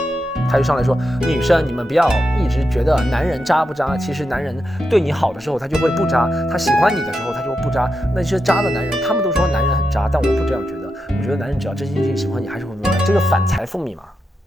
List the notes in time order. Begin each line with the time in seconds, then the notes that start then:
Already playing: B3 E4 G#4 C#5
0.35 B1 B2
0.79 B1
1.20 B3 E4 G#4 B4
2.02 B4
2.07 B1 B2 A4
2.96 A3 B3 D#4 F#5
3.87 F#2 F#3
4.33 F#2
4.79 A3 B3 D#4
5.73 E2 E3 E5
6.65 B3 E4 G#4 G#5
6.90 F#5
7.13 E5
7.58 B1 B2
8.02 B1
8.47 B3 E4 G#4 E5
8.92 D5
9.35 C#2 C#3 C#5
10.22 C#4 E4 G4 E5
11.09 G2 C#3
11.52 G2
11.96 C#4 E4 G4
12.83 F#2 F#3 C#5
12.92 D5
12.99 C#5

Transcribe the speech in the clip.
他就上来说：“女生，你们不要一直觉得男人渣不渣。其实男人对你好的时候，他就会不渣；他喜欢你的时候，他就会不渣。那些渣的男人，他们都说男人很渣，但我不这样觉得。我觉得男人只要真心心喜欢你，还是会明白，这是反财富密码。